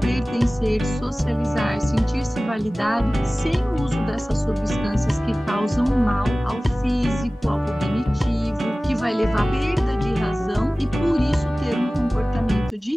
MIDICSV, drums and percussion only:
0, 0, Header, 1, 2, 480
1, 0, Start_track
1, 0, Tempo, 779828
1, 732, Time_signature, 4, 2, 24, 8
1, 7818, End_track
2, 0, Start_track
2, 0, Title_t, "Drums"
2, 11, Note_on_c, 9, 64, 82
2, 12, Note_on_c, 9, 42, 97
2, 73, Note_off_c, 9, 42, 0
2, 73, Note_off_c, 9, 64, 0
2, 156, Note_on_c, 9, 42, 61
2, 218, Note_off_c, 9, 42, 0
2, 251, Note_on_c, 9, 42, 87
2, 252, Note_on_c, 9, 63, 51
2, 254, Note_on_c, 9, 36, 117
2, 260, Note_on_c, 9, 37, 110
2, 312, Note_off_c, 9, 42, 0
2, 313, Note_off_c, 9, 63, 0
2, 316, Note_off_c, 9, 36, 0
2, 321, Note_off_c, 9, 37, 0
2, 404, Note_on_c, 9, 42, 63
2, 466, Note_off_c, 9, 42, 0
2, 490, Note_on_c, 9, 42, 72
2, 551, Note_off_c, 9, 42, 0
2, 725, Note_on_c, 9, 64, 74
2, 732, Note_on_c, 9, 42, 86
2, 787, Note_off_c, 9, 64, 0
2, 794, Note_off_c, 9, 42, 0
2, 889, Note_on_c, 9, 42, 52
2, 951, Note_off_c, 9, 42, 0
2, 961, Note_on_c, 9, 64, 70
2, 969, Note_on_c, 9, 42, 65
2, 1022, Note_off_c, 9, 64, 0
2, 1031, Note_off_c, 9, 42, 0
2, 1123, Note_on_c, 9, 63, 47
2, 1184, Note_off_c, 9, 63, 0
2, 1208, Note_on_c, 9, 63, 55
2, 1213, Note_on_c, 9, 36, 127
2, 1214, Note_on_c, 9, 42, 95
2, 1217, Note_on_c, 9, 37, 127
2, 1269, Note_off_c, 9, 63, 0
2, 1275, Note_off_c, 9, 36, 0
2, 1276, Note_off_c, 9, 42, 0
2, 1278, Note_off_c, 9, 37, 0
2, 1362, Note_on_c, 9, 42, 58
2, 1424, Note_off_c, 9, 42, 0
2, 1448, Note_on_c, 9, 63, 56
2, 1453, Note_on_c, 9, 42, 87
2, 1509, Note_off_c, 9, 63, 0
2, 1515, Note_off_c, 9, 42, 0
2, 1594, Note_on_c, 9, 63, 86
2, 1604, Note_on_c, 9, 42, 50
2, 1656, Note_off_c, 9, 63, 0
2, 1666, Note_off_c, 9, 42, 0
2, 1689, Note_on_c, 9, 64, 67
2, 1692, Note_on_c, 9, 42, 85
2, 1750, Note_off_c, 9, 64, 0
2, 1753, Note_off_c, 9, 42, 0
2, 1928, Note_on_c, 9, 64, 78
2, 1936, Note_on_c, 9, 42, 79
2, 1990, Note_off_c, 9, 64, 0
2, 1997, Note_off_c, 9, 42, 0
2, 2081, Note_on_c, 9, 42, 56
2, 2143, Note_off_c, 9, 42, 0
2, 2171, Note_on_c, 9, 63, 47
2, 2174, Note_on_c, 9, 42, 87
2, 2176, Note_on_c, 9, 36, 119
2, 2182, Note_on_c, 9, 37, 107
2, 2233, Note_off_c, 9, 63, 0
2, 2235, Note_off_c, 9, 42, 0
2, 2237, Note_off_c, 9, 36, 0
2, 2244, Note_off_c, 9, 37, 0
2, 2326, Note_on_c, 9, 42, 63
2, 2388, Note_off_c, 9, 42, 0
2, 2411, Note_on_c, 9, 42, 61
2, 2472, Note_off_c, 9, 42, 0
2, 2573, Note_on_c, 9, 37, 65
2, 2635, Note_off_c, 9, 37, 0
2, 2649, Note_on_c, 9, 64, 71
2, 2652, Note_on_c, 9, 42, 89
2, 2711, Note_off_c, 9, 64, 0
2, 2714, Note_off_c, 9, 42, 0
2, 2807, Note_on_c, 9, 42, 52
2, 2869, Note_off_c, 9, 42, 0
2, 2886, Note_on_c, 9, 64, 74
2, 2887, Note_on_c, 9, 42, 65
2, 2947, Note_off_c, 9, 64, 0
2, 2949, Note_off_c, 9, 42, 0
2, 3042, Note_on_c, 9, 63, 53
2, 3103, Note_off_c, 9, 63, 0
2, 3124, Note_on_c, 9, 63, 56
2, 3132, Note_on_c, 9, 36, 123
2, 3136, Note_on_c, 9, 42, 91
2, 3139, Note_on_c, 9, 37, 127
2, 3185, Note_off_c, 9, 63, 0
2, 3194, Note_off_c, 9, 36, 0
2, 3197, Note_off_c, 9, 42, 0
2, 3200, Note_off_c, 9, 37, 0
2, 3286, Note_on_c, 9, 42, 57
2, 3347, Note_off_c, 9, 42, 0
2, 3369, Note_on_c, 9, 63, 60
2, 3372, Note_on_c, 9, 42, 83
2, 3430, Note_off_c, 9, 63, 0
2, 3434, Note_off_c, 9, 42, 0
2, 3514, Note_on_c, 9, 63, 81
2, 3519, Note_on_c, 9, 42, 48
2, 3520, Note_on_c, 9, 36, 73
2, 3575, Note_off_c, 9, 63, 0
2, 3580, Note_off_c, 9, 42, 0
2, 3582, Note_off_c, 9, 36, 0
2, 3603, Note_on_c, 9, 64, 71
2, 3608, Note_on_c, 9, 42, 91
2, 3665, Note_off_c, 9, 64, 0
2, 3669, Note_off_c, 9, 42, 0
2, 3851, Note_on_c, 9, 64, 86
2, 3852, Note_on_c, 9, 42, 85
2, 3912, Note_off_c, 9, 64, 0
2, 3914, Note_off_c, 9, 42, 0
2, 3997, Note_on_c, 9, 42, 61
2, 4059, Note_off_c, 9, 42, 0
2, 4090, Note_on_c, 9, 42, 79
2, 4092, Note_on_c, 9, 63, 56
2, 4093, Note_on_c, 9, 36, 117
2, 4099, Note_on_c, 9, 37, 115
2, 4152, Note_off_c, 9, 42, 0
2, 4153, Note_off_c, 9, 63, 0
2, 4155, Note_off_c, 9, 36, 0
2, 4161, Note_off_c, 9, 37, 0
2, 4245, Note_on_c, 9, 42, 63
2, 4306, Note_off_c, 9, 42, 0
2, 4329, Note_on_c, 9, 42, 71
2, 4390, Note_off_c, 9, 42, 0
2, 4570, Note_on_c, 9, 42, 87
2, 4571, Note_on_c, 9, 64, 68
2, 4632, Note_off_c, 9, 42, 0
2, 4632, Note_off_c, 9, 64, 0
2, 4722, Note_on_c, 9, 42, 57
2, 4784, Note_off_c, 9, 42, 0
2, 4803, Note_on_c, 9, 64, 72
2, 4806, Note_on_c, 9, 42, 69
2, 4864, Note_off_c, 9, 64, 0
2, 4868, Note_off_c, 9, 42, 0
2, 4961, Note_on_c, 9, 63, 52
2, 5023, Note_off_c, 9, 63, 0
2, 5051, Note_on_c, 9, 36, 122
2, 5053, Note_on_c, 9, 42, 91
2, 5054, Note_on_c, 9, 63, 58
2, 5056, Note_on_c, 9, 37, 127
2, 5112, Note_off_c, 9, 36, 0
2, 5114, Note_off_c, 9, 42, 0
2, 5115, Note_off_c, 9, 63, 0
2, 5117, Note_off_c, 9, 37, 0
2, 5203, Note_on_c, 9, 42, 55
2, 5264, Note_off_c, 9, 42, 0
2, 5293, Note_on_c, 9, 42, 83
2, 5296, Note_on_c, 9, 63, 59
2, 5354, Note_off_c, 9, 42, 0
2, 5357, Note_off_c, 9, 63, 0
2, 5440, Note_on_c, 9, 63, 87
2, 5442, Note_on_c, 9, 36, 69
2, 5443, Note_on_c, 9, 42, 49
2, 5501, Note_off_c, 9, 63, 0
2, 5503, Note_off_c, 9, 36, 0
2, 5505, Note_off_c, 9, 42, 0
2, 5529, Note_on_c, 9, 42, 90
2, 5532, Note_on_c, 9, 64, 69
2, 5591, Note_off_c, 9, 42, 0
2, 5593, Note_off_c, 9, 64, 0
2, 5771, Note_on_c, 9, 42, 85
2, 5773, Note_on_c, 9, 64, 93
2, 5832, Note_off_c, 9, 42, 0
2, 5835, Note_off_c, 9, 64, 0
2, 5919, Note_on_c, 9, 42, 54
2, 5981, Note_off_c, 9, 42, 0
2, 6012, Note_on_c, 9, 42, 97
2, 6014, Note_on_c, 9, 36, 127
2, 6016, Note_on_c, 9, 63, 55
2, 6020, Note_on_c, 9, 37, 102
2, 6073, Note_off_c, 9, 42, 0
2, 6075, Note_off_c, 9, 36, 0
2, 6078, Note_off_c, 9, 63, 0
2, 6082, Note_off_c, 9, 37, 0
2, 6166, Note_on_c, 9, 42, 57
2, 6227, Note_off_c, 9, 42, 0
2, 6254, Note_on_c, 9, 42, 78
2, 6315, Note_off_c, 9, 42, 0
2, 6490, Note_on_c, 9, 64, 73
2, 6493, Note_on_c, 9, 42, 88
2, 6551, Note_off_c, 9, 64, 0
2, 6555, Note_off_c, 9, 42, 0
2, 6648, Note_on_c, 9, 42, 53
2, 6709, Note_off_c, 9, 42, 0
2, 6727, Note_on_c, 9, 42, 67
2, 6727, Note_on_c, 9, 64, 72
2, 6789, Note_off_c, 9, 42, 0
2, 6789, Note_off_c, 9, 64, 0
2, 6881, Note_on_c, 9, 63, 49
2, 6943, Note_off_c, 9, 63, 0
2, 6962, Note_on_c, 9, 63, 57
2, 6971, Note_on_c, 9, 36, 123
2, 6975, Note_on_c, 9, 42, 91
2, 6977, Note_on_c, 9, 37, 127
2, 7024, Note_off_c, 9, 63, 0
2, 7033, Note_off_c, 9, 36, 0
2, 7036, Note_off_c, 9, 42, 0
2, 7039, Note_off_c, 9, 37, 0
2, 7125, Note_on_c, 9, 42, 57
2, 7187, Note_off_c, 9, 42, 0
2, 7207, Note_on_c, 9, 63, 60
2, 7211, Note_on_c, 9, 42, 76
2, 7269, Note_off_c, 9, 63, 0
2, 7273, Note_off_c, 9, 42, 0
2, 7352, Note_on_c, 9, 63, 87
2, 7360, Note_on_c, 9, 36, 58
2, 7361, Note_on_c, 9, 42, 52
2, 7414, Note_off_c, 9, 63, 0
2, 7422, Note_off_c, 9, 36, 0
2, 7422, Note_off_c, 9, 42, 0
2, 7448, Note_on_c, 9, 42, 86
2, 7450, Note_on_c, 9, 64, 68
2, 7510, Note_off_c, 9, 42, 0
2, 7512, Note_off_c, 9, 64, 0
2, 7688, Note_on_c, 9, 64, 82
2, 7691, Note_on_c, 9, 42, 96
2, 7749, Note_off_c, 9, 64, 0
2, 7752, Note_off_c, 9, 42, 0
2, 7818, End_track
0, 0, End_of_file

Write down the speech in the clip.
pertencer, socializar, sentir-se validado sem o uso dessas substâncias que causam mal ao físico, ao cognitivo, que vai levar à perda de razão e por isso ter um comportamento de